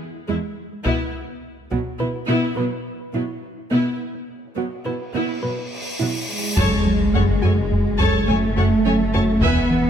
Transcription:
0.28 0.37 E2 soft
0.28 0.36 G#3 soft
0.28 0.46 G#3 medium
0.28 0.36 E4 soft
0.85 0.94 B2 medium
0.85 1.12 B3 medium
0.85 1.03 B3 medium
0.85 1.12 E4 medium
0.85 taiko medium
1.71 1.79 B2 soft
1.71 1.79 F#3 soft
1.71 1.79 B3 soft
1.71 1.89 F#4 medium
1.71 taiko soft
1.99 2.08 B2 soft
1.99 2.08 B3 soft
1.99 2.07 E4 soft
1.99 2.17 B4 medium
2.28 2.37 B2 medium
2.28 2.55 B3 medium
2.28 2.46 B3 medium
2.28 2.55 E4 medium
2.56 2.65 B2 soft
2.56 2.64 F#3 soft
2.56 2.64 B3 soft
2.56 2.74 B4 medium
3.13 3.23 B2 soft
3.13 3.22 F#3 soft
3.13 3.21 B3 soft
3.13 3.32 E4 medium
3.71 3.80 B2 soft
3.71 3.98 B3 soft
3.71 3.88 B3 medium
3.71 3.98 E4 soft
3.71 cymbal swell medium
4.56 4.65 B2 soft
4.56 4.64 F#3 soft
4.56 4.64 B3 soft
4.56 4.75 F#4 soft
4.85 4.94 B2 soft
4.85 4.93 B3 soft
4.85 4.93 E4 soft
4.85 5.03 B4 medium
5.14 5.23 B2 soft
5.14 5.41 B3 medium
5.14 5.32 B3 medium
5.14 5.41 E4 soft
5.42 5.52 B2 soft
5.42 5.50 F#3 soft
5.42 5.50 B3 soft
5.42 5.60 B4 soft
6.00 6.08 B2 soft
6.00 6.09 F#3 soft
6.00 6.09 B3 soft
6.00 6.17 E4 medium
6.28 8.24 G#3 soft
6.28 8.25 G#3 medium
6.57 9.44 F#1 medium
6.57 6.74 F#2 medium
6.57 6.66 F#2 medium
6.57 6.74 F#3 medium
6.57 6.84 A4 soft
6.57 6.84 C#5 medium
6.57 6.84 A5 medium
6.57 taiko medium
6.57 sub drop medium
6.87 7.04 F#3 medium
7.13 7.32 F#2 medium
7.13 7.24 F#2 soft
7.13 7.31 A3 medium
7.13 7.24 A4 soft
7.13 7.24 C#5 soft
7.13 7.22 F#5 soft
7.42 7.52 F#2 soft
7.42 7.61 F#2 medium
7.42 7.60 F#4 medium
7.42 7.52 A4 soft
7.42 7.53 C#5 soft
7.42 7.51 G#5 soft
7.72 7.89 F#2 medium
7.99 8.17 F#2 medium
7.99 8.09 F#2 medium
7.99 8.17 F#3 medium
7.99 8.27 A4 medium
7.99 8.27 C#5 medium
7.99 8.26 A5 medium
7.99 taiko medium
8.28 8.46 F#2 medium
8.28 8.38 F#2 soft
8.28 8.45 A3 medium
8.28 9.40 A3 medium
8.28 9.41 A3 medium
8.28 8.37 A4 soft
8.28 8.37 C#5 soft
8.28 8.36 G#5 soft
8.57 8.75 F#2 medium
8.57 8.66 F#2 soft
8.57 8.74 F#4 soft
8.57 8.65 A4 soft
8.57 8.65 C#5 soft
8.57 8.66 F#5 soft
8.86 8.94 F#2 soft
8.86 9.04 F#3 medium
8.86 9.03 C#4 medium
8.86 8.94 A4 soft
8.86 8.94 C#5 soft
8.86 8.94 G#5 soft
9.14 9.23 F#2 soft
9.14 9.32 F#2 medium
9.14 9.32 F#4 soft
9.14 9.22 A4 soft
9.14 9.22 C#5 soft
9.14 9.22 A5 medium
9.42 9.89 E1 medium
9.42 9.60 E2 medium
9.42 9.51 E2 medium
9.42 9.60 E3 medium
9.42 9.89 B3 medium
9.42 9.70 B4 medium
9.42 9.70 E5 soft
9.42 9.70 E5 medium
9.42 9.69 G#5 soft
9.42 taiko medium
9.71 9.88 E3 medium

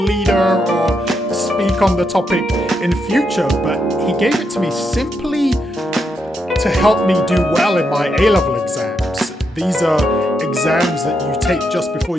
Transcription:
0.00 0.21 G#3 medium
0.00 0.22 B3 medium
0.00 0.23 D#4 medium
0.00 0.23 F#4 medium
0.00 0.24 G#4 medium
0.00 0.08 A#4 medium
0.07 0.30 G#4 medium
0.07 kick medium
0.07 shaker soft
0.25 1.04 A#2 loud
0.25 3.06 D3 medium
0.25 2.24 G#3 medium
0.25 2.25 A#3 medium
0.25 3.06 A#3 medium
0.25 2.25 D4 medium
0.25 3.06 F4 medium
0.25 2.26 F4 medium
0.25 0.68 F5 loud
0.25 kick loud
0.25 closed hi-hat medium
0.25 shaker medium
0.29 2.26 A#4 medium
0.49 shaker soft
0.66 1.49 D5 loud
0.66 closed hi-hat medium
0.66 shaker soft
0.88 kick medium
0.88 shaker soft
1.07 1.17 F2 soft
1.07 finger snap medium
1.07 snare loud
1.07 clap loud
1.07 closed hi-hat medium
1.07 shaker medium
1.29 1.67 F2 medium
1.29 shaker soft
1.46 2.32 D5 medium
1.46 closed hi-hat medium
1.69 kick medium
1.69 snare soft
1.69 closed hi-hat soft
1.69 shaker soft
1.87 kick medium
1.87 closed hi-hat medium
1.87 shaker medium
2.10 shaker soft
2.27 2.39 D2 soft
2.27 3.48 G#3 soft
2.27 3.51 A#3 soft
2.27 3.51 D4 soft
2.27 3.51 F4 soft
2.27 3.11 A#4 loud
2.27 3.52 A#4 medium
2.27 closed hi-hat medium
2.27 shaker soft
2.49 2.68 D2 medium
2.49 kick medium
2.49 snare soft
2.49 closed hi-hat soft
2.49 shaker soft
2.69 finger snap medium
2.69 snare loud
2.69 clap medium
2.69 closed hi-hat medium
2.69 shaker medium
2.91 kick medium
2.91 shaker soft
3.10 3.48 D2 medium
3.10 5.90 G#4 medium
3.10 closed hi-hat medium
3.10 shaker soft
3.32 shaker soft
3.49 4.28 D#2 loud
3.49 6.30 C#3 medium
3.49 6.70 G#3 medium
3.49 6.30 A#3 medium
3.49 6.70 C#4 medium
3.49 6.71 D#4 medium
3.49 6.30 F4 medium
3.49 6.72 F4 medium
3.49 kick loud
3.49 closed hi-hat medium
3.49 shaker medium
3.54 6.72 A#4 medium
3.73 shaker soft
3.90 closed hi-hat medium
3.90 shaker soft
4.13 shaker soft
4.31 4.42 A#2 soft
4.31 finger snap medium
4.31 snare loud
4.31 clap medium
4.31 closed hi-hat medium
4.31 shaker medium
4.53 4.91 A#2 medium
4.53 shaker soft
4.71 closed hi-hat medium
4.71 shaker soft
4.93 kick medium
4.93 snare soft
4.93 closed hi-hat soft
4.93 shaker soft
5.12 closed hi-hat medium
5.12 shaker medium
5.34 shaker soft
5.52 5.62 D#3 soft
5.52 kick medium
5.52 closed hi-hat medium
5.52 shaker soft
5.74 6.13 D#3 medium
5.74 snare soft
5.74 closed hi-hat soft
5.74 shaker soft
5.93 finger snap medium
5.93 snare loud
5.93 clap medium
5.93 closed hi-hat medium
5.93 shaker medium
6.15 6.33 D#2 medium
6.15 shaker soft
6.34 6.72 F2 medium
6.34 closed hi-hat medium
6.34 shaker soft
6.50 6.74 B4 medium
6.56 kick medium
6.56 shaker soft
6.74 7.52 F#2 loud
6.74 9.54 C#3 medium
6.74 9.94 G#3 medium
6.74 9.54 A#3 medium
6.74 9.95 C#4 medium
6.74 9.96 F4 medium
6.74 9.54 F#4 medium
6.74 9.96 F#4 medium
6.74 7.30 C#5 loud
6.74 kick loud
6.74 closed hi-hat medium
6.74 shaker medium
6.79 6.83 G#4 medium
6.85 10.00 A#4 medium
6.97 shaker soft
7.15 closed hi-hat medium
7.15 shaker soft
7.31 7.57 D#5 medium
7.37 kick medium
7.37 shaker soft
7.55 7.66 C#3 soft
7.55 8.12 D#5 loud
7.55 finger snap medium
7.55 snare loud
7.55 clap medium
7.55 closed hi-hat medium
7.55 shaker medium
7.78 8.16 C#3 medium
7.78 shaker soft
7.95 closed hi-hat medium
8.13 8.19 D#5 medium
8.18 8.96 C#5 medium
8.18 kick medium
8.18 snare soft
8.18 closed hi-hat soft
8.18 shaker soft
8.36 kick loud
8.36 closed hi-hat medium
8.36 shaker medium
8.58 shaker soft
8.77 8.87 F#2 soft
8.77 closed hi-hat medium
8.77 shaker soft
8.99 9.17 F#2 medium
8.99 kick medium
8.99 snare soft
8.99 shaker soft
9.18 finger snap medium
9.18 snare loud
9.18 clap medium
9.18 closed hi-hat medium
9.18 shaker medium
9.40 kick medium
9.40 shaker soft
9.58 9.97 F#2 medium
9.58 closed hi-hat medium
9.58 shaker soft
9.75 9.98 B4 medium
9.80 shaker soft
9.98 10.37 G#2 loud
9.98 12.09 D#3 medium
9.98 12.09 G#3 medium
9.98 12.09 B3 medium
9.98 12.09 D#4 medium
9.98 12.09 F#4 medium
9.98 12.09 G#4 medium
9.98 kick loud
9.98 closed hi-hat medium
9.98 shaker medium
10.02 12.09 G#4 medium
10.02 10.51 C#5 medium
10.21 shaker soft
10.39 closed hi-hat medium
10.39 shaker soft
10.56 10.82 D#5 medium
10.62 10.80 D#2 medium
10.62 shaker soft
10.80 10.91 D#2 soft
10.80 11.45 F5 medium
10.80 finger snap medium
10.80 snare loud
10.80 clap medium
10.80 closed hi-hat medium
10.80 shaker medium
11.02 11.40 D#2 medium
11.02 shaker medium
11.20 closed hi-hat medium
11.42 11.99 D#5 medium
11.42 kick medium
11.42 snare soft
11.42 shaker soft
11.61 closed hi-hat medium
11.61 shaker medium
11.83 shaker soft
12.00 12.09 G#2 soft
12.00 kick medium
12.00 closed hi-hat medium
12.00 shaker soft
12.05 12.09 A#4 medium

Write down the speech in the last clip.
leader or speak on the topic in future, but he gave it to me simply to help me do well in my A level exams. These are exams that you take just before